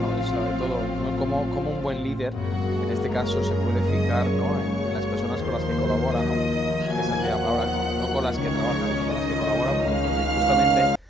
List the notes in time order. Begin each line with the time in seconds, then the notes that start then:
Already playing: A1 A2 F3 C4 F4 C5 F5
0.01 F4
0.27 C5
0.53 C4
0.79 A2
1.04 F3
1.30 C5
1.56 F4
1.82 C5
2.08 C4
2.33 F#1 F#2 C#3 G#3 A#3 F#4 G#4 F#5
2.53 F#3
2.59 G#3
2.73 G#3
2.85 A#4
2.93 A#3
3.09 G#3 A#4 C#5 A#5
3.29 F#3
3.36 G#4
3.48 C#3
3.61 A#4
3.67 F#3
3.86 C#3 G#3 D#5 D#6
4.05 A#3
4.13 G#3
4.24 G#3 C#5 C#6
4.38 A#4
4.44 F#3
4.64 C#3 C#5
4.83 F#3
4.89 G#4
5.03 G#3
5.14 A#4
5.21 A#3
5.39 D#2 D#3 F3 C5 C6
5.58 F3
5.64 D#4
5.77 F#3
5.94 A#3
6.13 F#3 D#5 A#5 D#6
6.17 D#5
6.33 F3
6.38 D#5
6.51 D#3
6.69 F3
6.87 F3 F#3 G#5 G#6
7.06 A#3
7.11 D#4
7.24 F#3 F#5 F#6
7.43 F3
7.62 D#3 A#5
7.81 F3
7.87 D#5
8.00 F#3
8.13 F4
8.18 A#3
8.36 C#2 C#3 D#3 C#4 D#4 C#5 C#6
8.55 F3
8.62 F3
8.74 G#3
8.85 C#5
8.92 C#4
9.10 G#3 D#5 D#6
9.30 F3
9.35 F4
9.48 D#3
9.60 C#5
9.66 F3
9.85 G#3 C#4 F5 F6
10.04 C#4
10.11 F3
10.22 G#3
10.36 C#5
10.43 F3
10.61 D#3 D#5
10.81 F3
10.88 F4